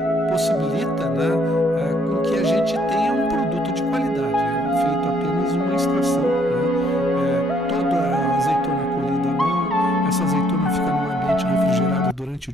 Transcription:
0, 0, Header, 1, 3, 480
1, 0, Start_track
1, 0, Key_signature, 3, "major"
1, 0, Tempo, 631579
1, 1374, Time_signature, 4, 2, 24, 8
1, 9201, End_track
2, 0, Start_track
2, 0, Title_t, "Soft synth lead"
2, 0, Program_c, 0, 80
2, 0, Note_on_c, 0, 76, 96
2, 414, Note_on_c, 0, 73, 106
2, 426, Note_off_c, 0, 76, 0
2, 894, Note_on_c, 0, 71, 96
2, 906, Note_off_c, 0, 73, 0
2, 1374, Note_on_c, 0, 73, 109
2, 1385, Note_off_c, 0, 71, 0
2, 1854, Note_on_c, 0, 76, 96
2, 1865, Note_off_c, 0, 73, 0
2, 2090, Note_off_c, 0, 76, 0
2, 2094, Note_on_c, 0, 80, 123
2, 3024, Note_off_c, 0, 80, 0
2, 3294, Note_on_c, 0, 80, 126
2, 3534, Note_on_c, 0, 77, 109
2, 3546, Note_off_c, 0, 80, 0
2, 4014, Note_off_c, 0, 77, 0
2, 4254, Note_on_c, 0, 73, 101
2, 4704, Note_off_c, 0, 73, 0
2, 4734, Note_on_c, 0, 71, 98
2, 5214, Note_on_c, 0, 73, 112
2, 5226, Note_off_c, 0, 71, 0
2, 5694, Note_on_c, 0, 77, 101
2, 5706, Note_off_c, 0, 73, 0
2, 6170, Note_off_c, 0, 77, 0
2, 6174, Note_on_c, 0, 80, 115
2, 6864, Note_off_c, 0, 80, 0
2, 7134, Note_on_c, 0, 85, 127
2, 7357, Note_off_c, 0, 85, 0
2, 7374, Note_on_c, 0, 81, 109
2, 7824, Note_off_c, 0, 81, 0
2, 8094, Note_on_c, 0, 78, 94
2, 8544, Note_off_c, 0, 78, 0
2, 8574, Note_on_c, 0, 76, 95
2, 9055, Note_on_c, 0, 78, 116
2, 9066, Note_off_c, 0, 76, 0
2, 9201, Note_off_c, 0, 78, 0
2, 9201, End_track
3, 0, Start_track
3, 0, Title_t, "Ambient pad"
3, 0, Program_c, 1, 92
3, 0, Note_on_c, 1, 52, 84
3, 0, Note_on_c, 1, 57, 77
3, 0, Note_on_c, 1, 61, 78
3, 0, Note_on_c, 1, 68, 96
3, 3264, Note_off_c, 1, 52, 0
3, 3264, Note_off_c, 1, 57, 0
3, 3294, Note_on_c, 1, 53, 84
3, 3294, Note_on_c, 1, 59, 77
3, 7104, Note_off_c, 1, 53, 0
3, 7104, Note_off_c, 1, 59, 0
3, 7104, Note_off_c, 1, 68, 0
3, 7134, Note_on_c, 1, 54, 85
3, 7134, Note_on_c, 1, 57, 76
3, 7134, Note_on_c, 1, 69, 96
3, 9024, Note_off_c, 1, 61, 0
3, 9055, Note_on_c, 1, 59, 76
3, 9201, Note_off_c, 1, 54, 0
3, 9201, Note_off_c, 1, 57, 0
3, 9201, Note_off_c, 1, 59, 0
3, 9201, Note_off_c, 1, 69, 0
3, 9201, End_track
0, 0, End_of_file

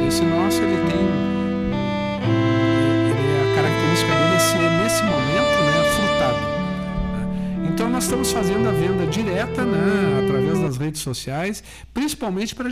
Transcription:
0, 0, Header, 1, 4, 480
1, 0, Start_track
1, 0, Key_signature, 1, "minor"
1, 0, Tempo, 946372
1, 1130, Time_signature, 6, 3, 24, 8
1, 2580, Tempo, 998336
1, 4500, Tempo, 966184
1, 5292, End_track
2, 0, Start_track
2, 0, Title_t, "Viola"
2, 0, Program_c, 0, 41
2, 0, Note_on_c, 0, 64, 91
2, 882, Note_off_c, 0, 64, 0
2, 1142, Note_on_c, 0, 64, 94
2, 1578, Note_on_c, 0, 69, 63
2, 1585, Note_off_c, 0, 64, 0
2, 1611, Note_on_c, 0, 67, 92
2, 1618, Note_off_c, 0, 69, 0
2, 1851, Note_on_c, 0, 69, 102
2, 1859, Note_off_c, 0, 67, 0
2, 2088, Note_on_c, 0, 76, 113
2, 2095, Note_off_c, 0, 69, 0
2, 2328, Note_off_c, 0, 76, 0
2, 2331, Note_on_c, 0, 76, 91
2, 2553, Note_off_c, 0, 76, 0
2, 2553, Note_on_c, 0, 76, 72
2, 2575, Note_on_c, 0, 74, 110
2, 2583, Note_off_c, 0, 76, 0
2, 3533, Note_off_c, 0, 74, 0
2, 3773, Note_on_c, 0, 64, 62
2, 4016, Note_on_c, 0, 67, 76
2, 4023, Note_off_c, 0, 64, 0
2, 4499, Note_on_c, 0, 69, 67
2, 4507, Note_off_c, 0, 67, 0
2, 4720, Note_off_c, 0, 69, 0
2, 4720, Note_on_c, 0, 69, 55
2, 4760, Note_on_c, 0, 67, 79
2, 4768, Note_off_c, 0, 69, 0
2, 5231, Note_on_c, 0, 66, 71
2, 5239, Note_off_c, 0, 67, 0
2, 5292, Note_off_c, 0, 66, 0
2, 5292, End_track
3, 0, Start_track
3, 0, Title_t, "Fiddle"
3, 0, Program_c, 1, 110
3, 0, Note_on_c, 1, 59, 94
3, 876, Note_on_c, 1, 62, 90
3, 883, Note_off_c, 1, 59, 0
3, 1110, Note_off_c, 1, 62, 0
3, 1113, Note_on_c, 1, 60, 105
3, 1581, Note_off_c, 1, 60, 0
3, 1597, Note_on_c, 1, 64, 126
3, 2567, Note_on_c, 1, 62, 102
3, 2575, Note_off_c, 1, 64, 0
3, 3772, Note_off_c, 1, 62, 0
3, 5292, End_track
4, 0, Start_track
4, 0, Title_t, "Harp"
4, 0, Program_c, 2, 46
4, 0, Note_on_c, 2, 43, 67
4, 0, Note_on_c, 2, 57, 37
4, 0, Note_on_c, 2, 60, 44
4, 414, Note_on_c, 2, 52, 45
4, 415, Note_on_c, 2, 55, 43
4, 418, Note_on_c, 2, 62, 50
4, 494, Note_off_c, 2, 60, 0
4, 658, Note_off_c, 2, 57, 0
4, 1132, Note_on_c, 2, 45, 73
4, 1155, Note_off_c, 2, 43, 0
4, 1155, Note_off_c, 2, 52, 0
4, 1155, Note_off_c, 2, 55, 0
4, 1837, Note_off_c, 2, 62, 0
4, 1848, Note_on_c, 2, 52, 51
4, 1851, Note_on_c, 2, 57, 44
4, 1856, Note_on_c, 2, 60, 56
4, 2584, Note_on_c, 2, 38, 73
4, 2604, Note_off_c, 2, 45, 0
4, 2604, Note_off_c, 2, 52, 0
4, 3288, Note_off_c, 2, 57, 0
4, 3288, Note_on_c, 2, 54, 43
4, 3290, Note_on_c, 2, 57, 38
4, 3295, Note_on_c, 2, 62, 49
4, 3336, Note_off_c, 2, 60, 0
4, 4021, Note_on_c, 2, 40, 58
4, 4044, Note_off_c, 2, 38, 0
4, 4044, Note_off_c, 2, 54, 0
4, 4259, Note_on_c, 2, 47, 44
4, 4504, Note_on_c, 2, 52, 45
4, 4645, Note_off_c, 2, 62, 0
4, 4746, Note_on_c, 2, 55, 46
4, 4903, Note_off_c, 2, 57, 0
4, 4974, Note_off_c, 2, 47, 0
4, 4980, Note_on_c, 2, 47, 45
4, 5009, Note_off_c, 2, 52, 0
4, 5211, Note_off_c, 2, 55, 0
4, 5217, Note_on_c, 2, 55, 50
4, 5292, Note_off_c, 2, 40, 0
4, 5292, Note_off_c, 2, 47, 0
4, 5292, Note_off_c, 2, 55, 0
4, 5292, End_track
0, 0, End_of_file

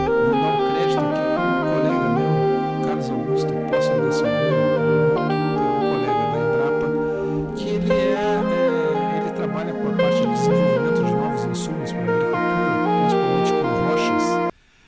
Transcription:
0, 0, Header, 1, 3, 480
1, 0, Start_track
1, 0, Key_signature, -3, "minor"
1, 0, Tempo, 521739
1, 1029, Time_signature, 4, 2, 24, 8
1, 13338, End_track
2, 0, Start_track
2, 0, Title_t, "Alto saxophone"
2, 0, Program_c, 0, 65
2, 67, Note_on_c, 0, 70, 105
2, 306, Note_on_c, 0, 68, 102
2, 320, Note_off_c, 0, 70, 0
2, 544, Note_on_c, 0, 67, 105
2, 558, Note_off_c, 0, 68, 0
2, 905, Note_on_c, 0, 62, 90
2, 919, Note_off_c, 0, 67, 0
2, 1023, Note_on_c, 0, 63, 93
2, 1037, Note_off_c, 0, 62, 0
2, 1264, Note_on_c, 0, 65, 95
2, 1277, Note_off_c, 0, 63, 0
2, 1504, Note_on_c, 0, 63, 88
2, 1518, Note_off_c, 0, 65, 0
2, 1746, Note_on_c, 0, 65, 91
2, 1760, Note_off_c, 0, 63, 0
2, 1990, Note_on_c, 0, 67, 86
2, 2003, Note_off_c, 0, 65, 0
2, 2709, Note_off_c, 0, 67, 0
2, 3430, Note_on_c, 0, 72, 101
2, 3671, Note_on_c, 0, 70, 103
2, 3685, Note_off_c, 0, 72, 0
2, 3909, Note_on_c, 0, 74, 110
2, 3923, Note_off_c, 0, 70, 0
2, 4150, Note_on_c, 0, 72, 104
2, 4164, Note_off_c, 0, 74, 0
2, 4391, Note_on_c, 0, 70, 106
2, 4405, Note_off_c, 0, 72, 0
2, 4752, Note_on_c, 0, 65, 91
2, 4765, Note_off_c, 0, 70, 0
2, 4866, Note_off_c, 0, 65, 0
2, 4871, Note_on_c, 0, 67, 95
2, 5113, Note_on_c, 0, 68, 91
2, 5127, Note_off_c, 0, 67, 0
2, 5351, Note_on_c, 0, 67, 90
2, 5365, Note_off_c, 0, 68, 0
2, 5585, Note_off_c, 0, 67, 0
2, 5590, Note_on_c, 0, 68, 93
2, 5832, Note_on_c, 0, 70, 89
2, 5845, Note_off_c, 0, 68, 0
2, 6550, Note_off_c, 0, 70, 0
2, 7271, Note_on_c, 0, 72, 105
2, 7493, Note_off_c, 0, 72, 0
2, 7509, Note_on_c, 0, 68, 90
2, 7748, Note_on_c, 0, 72, 102
2, 7762, Note_off_c, 0, 68, 0
2, 7988, Note_on_c, 0, 70, 98
2, 8002, Note_off_c, 0, 72, 0
2, 8223, Note_off_c, 0, 70, 0
2, 8229, Note_on_c, 0, 68, 80
2, 8564, Note_off_c, 0, 68, 0
2, 9190, Note_on_c, 0, 72, 111
2, 9430, Note_on_c, 0, 68, 94
2, 9444, Note_off_c, 0, 72, 0
2, 9668, Note_on_c, 0, 72, 103
2, 9682, Note_off_c, 0, 68, 0
2, 9909, Note_on_c, 0, 70, 96
2, 9923, Note_off_c, 0, 72, 0
2, 10150, Note_on_c, 0, 68, 81
2, 10164, Note_off_c, 0, 70, 0
2, 10509, Note_off_c, 0, 68, 0
2, 11111, Note_on_c, 0, 70, 106
2, 11349, Note_on_c, 0, 65, 96
2, 11363, Note_off_c, 0, 70, 0
2, 11830, Note_on_c, 0, 68, 102
2, 11844, Note_off_c, 0, 65, 0
2, 12068, Note_on_c, 0, 67, 99
2, 12082, Note_off_c, 0, 68, 0
2, 12543, Note_off_c, 0, 67, 0
2, 12548, Note_on_c, 0, 65, 93
2, 13338, Note_off_c, 0, 65, 0
2, 13338, End_track
3, 0, Start_track
3, 0, Title_t, "Analog synth pad"
3, 0, Program_c, 1, 89
3, 0, Note_on_c, 1, 51, 84
3, 0, Note_on_c, 1, 58, 75
3, 0, Note_on_c, 1, 60, 73
3, 0, Note_on_c, 1, 67, 93
3, 2912, Note_off_c, 1, 60, 0
3, 2950, Note_on_c, 1, 62, 75
3, 6752, Note_off_c, 1, 51, 0
3, 6752, Note_off_c, 1, 58, 0
3, 6753, Note_off_c, 1, 62, 0
3, 6753, Note_off_c, 1, 67, 0
3, 6785, Note_on_c, 1, 56, 74
3, 6786, Note_on_c, 1, 53, 85
3, 6786, Note_on_c, 1, 60, 73
3, 6786, Note_on_c, 1, 68, 92
3, 8688, Note_off_c, 1, 60, 0
3, 8709, Note_on_c, 1, 58, 74
3, 10590, Note_off_c, 1, 56, 0
3, 10591, Note_off_c, 1, 68, 0
3, 10610, Note_off_c, 1, 58, 0
3, 10628, Note_on_c, 1, 63, 74
3, 10628, Note_on_c, 1, 70, 90
3, 10629, Note_on_c, 1, 58, 72
3, 13338, Note_off_c, 1, 53, 0
3, 13338, Note_off_c, 1, 58, 0
3, 13338, Note_off_c, 1, 63, 0
3, 13338, Note_off_c, 1, 70, 0
3, 13338, End_track
0, 0, End_of_file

